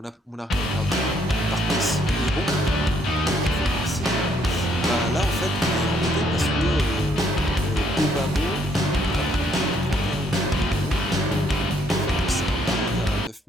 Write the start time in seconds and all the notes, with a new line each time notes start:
0.50 G1 G2 D3 G3, kick, open hi-hat
0.70 G1 G2 D3
0.91 C2 C3 G3 C4, snare, open hi-hat
1.10 G1 G2 D3
1.29 A1 A2 E3 A3, kick, open hi-hat
1.69 G1 G2 D3 G3, snare, open hi-hat
1.89 G1 G2 D3
2.07 A#1 A#2 F3 A#3, kick, open hi-hat
2.27 G1 G2 D3 G3, kick
2.47 G1 G2 D3, snare, open hi-hat
2.67 D2 D3 A3 D4, kick
2.87 G1 G2 D3, kick, open hi-hat
3.04 D#2 D#3 A#3 D#4
3.26 G1 G2 D3, snare, open hi-hat
3.45 D2 D3 A3 D4, kick
3.64 E1 E2 B2 E3, kick, open hi-hat
3.84 E1 E2 B2
4.04 A1 A2 E3 A3, snare, open hi-hat
4.25 E1 E2 B2
4.44 F1 F2 C3 F3, kick, open hi-hat
4.82 E1 E2 B2 E3, snare, open hi-hat
5.02 E1 E2 B2
5.22 G1 G2 D3 G3, kick, open hi-hat
5.62 E1 E2 B2 E3, snare, open hi-hat
6.02 snare
6.21 high tom
6.39 D2 D3 A3 D4, mid tom
6.61 floor tom
6.78 G1 G2 D3 G3, kick, open hi-hat
6.97 G1 G2 D3, open hi-hat
7.16 G1 G2 D3, snare, open hi-hat
7.37 D2 G2 D3 G3, kick, open hi-hat
7.48 kick
7.56 G1 G2 D3, kick, open hi-hat
7.76 G1 G2 D3 G3, kick, open hi-hat
7.96 G1 G2 D3, snare, open hi-hat
8.15 G1 G2 D3, open hi-hat
8.36 G1 G2 D3 G3, kick, open hi-hat
8.55 G1 G2 D3, open hi-hat
8.74 G1 G2 D3, snare, open hi-hat
8.93 C#2 G2 D3 G3, kick, open hi-hat
9.05 kick
9.13 D2 D3 A3 D4, kick, open hi-hat
9.34 E2 D3 A3 D4, kick, open hi-hat
9.53 F1 F2 C3 F3, snare, open hi-hat
9.72 F1 F2 C3, open hi-hat
9.93 G1 G2 D3 G3, kick, open hi-hat
10.13 G1 G2 D3, open hi-hat
10.32 G1 G2 D3, snare, open hi-hat
10.52 D2 G2 D3 G3, kick, open hi-hat
10.62 kick
10.71 G1 G2 D3, kick, open hi-hat
10.91 G1 G2 D3 G3, kick, open hi-hat
11.11 G1 G2 D3, snare, open hi-hat
11.31 G1 G2 D3, open hi-hat
11.49 G1 G2 D3 G3, kick, open hi-hat
11.68 G1 G2 D3, open hi-hat
11.89 G1 G2 D3, snare, open hi-hat
12.08 E1 G2 D3 G3, kick, open hi-hat
12.19 kick
12.28 F1 F2 C3 F3, kick, open hi-hat
12.47 C2 F2 C3 F3, kick, open hi-hat
12.67 A#1 A#2 F3 A#3, snare, open hi-hat
12.87 A#1 A#2 F3, open hi-hat
13.07 G1 G2 D3 G3, kick, open hi-hat